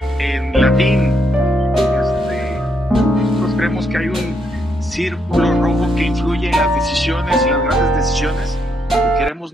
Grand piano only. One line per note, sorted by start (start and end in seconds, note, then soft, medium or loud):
0.00 0.55 E3 soft
0.00 0.55 F3 soft
0.00 0.56 C4 soft
0.00 0.57 D4 soft
0.00 0.54 A4 medium
0.00 0.55 C5 medium
0.00 0.59 F5 medium
0.00 0.57 A5 medium
0.55 2.95 G3 soft
0.55 2.95 A#3 soft
0.55 2.95 C4 soft
0.55 2.95 D#4 soft
0.55 1.30 C5 medium
1.34 1.72 D5 medium
1.39 1.75 F4 soft
1.74 2.92 G4 soft
1.74 3.68 D#5 medium
2.90 5.30 G#3 soft
2.95 5.32 A3 soft
2.95 5.34 C#4 soft
3.02 5.36 D#4 soft
5.31 9.29 F3 soft
5.31 9.29 A#3 soft
5.31 7.32 C4 soft
5.36 9.29 D4 soft
6.53 7.28 D5 medium
6.53 7.26 A#5 medium
7.30 9.29 C4 soft
7.30 7.69 C5 medium
7.30 7.71 A5 medium
7.73 8.87 A#4 medium
7.73 8.86 G5 medium
8.91 9.29 A4 medium
8.91 9.29 F5 medium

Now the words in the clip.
en latín. Este, nosotros creemos que hay un círculo rojo que influye en las decisiones, en las grandes decisiones, y queremos